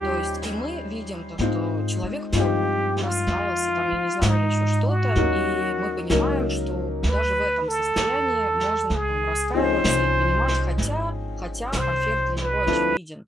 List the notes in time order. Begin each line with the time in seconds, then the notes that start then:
Already playing: D#2 F3 G3 C#4 D#4 F4 G4 C5
0.42 brush sweep, snare, hi-hat pedal
1.38 G#2 G#3 C4 D#4 F4 C5, brush sweep, snare
2.03 muted upright bass stroke
2.32 G2 F3 C4 D#4 F4, snare, hi-hat pedal
2.36 G4 C5
2.97 snare
3.02 F4
3.27 F2, brush sweep, snare
3.92 muted upright bass stroke
4.21 G#2, snare, hi-hat pedal
4.29 D#4
4.89 F#4
5.15 D#2 F#3 A#3 C#4 D#4 A#4, brush sweep, snare
6.10 C#2 F#3 A#3 C#4 D#4 A#4, snare, hi-hat pedal
7.03 D2, brush sweep, snare
7.09 B4
7.68 A4
7.96 E2, snare, hi-hat pedal
8.60 snare
8.90 C#2, brush sweep, snare
8.95 G#4
9.54 F3 C4 C#4 D#4 G#4 C5
9.84 C2, snare, hi-hat pedal
10.48 snare
10.78 G#1, brush sweep, snare
11.72 C2, snare, hi-hat pedal
11.78 C5
12.36 snare
12.41 B4
12.66 D2 F3 C4 D4 E4 A4, brush sweep, snare